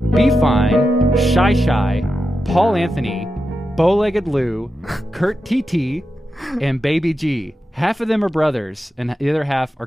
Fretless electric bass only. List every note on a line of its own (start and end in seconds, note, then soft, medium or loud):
0.00 0.13 B1 medium
0.13 0.51 F#1 medium
0.55 0.69 F#1 medium
1.01 1.60 F#1 medium
1.60 1.98 B1 medium
2.02 2.50 F#1 medium
2.49 2.86 F#2 medium
2.90 3.04 C#2 medium
3.36 3.95 C#2 medium
3.95 4.33 F#1 medium
4.37 4.84 A1 medium
4.84 5.22 A2 medium
5.25 5.39 E1 medium
5.72 6.30 E2 medium
6.30 6.69 G1 medium
6.72 7.21 G1 medium
7.19 7.57 G2 medium
7.61 7.75 D2 medium
8.08 8.17 G1 medium
8.66 9.04 G1 medium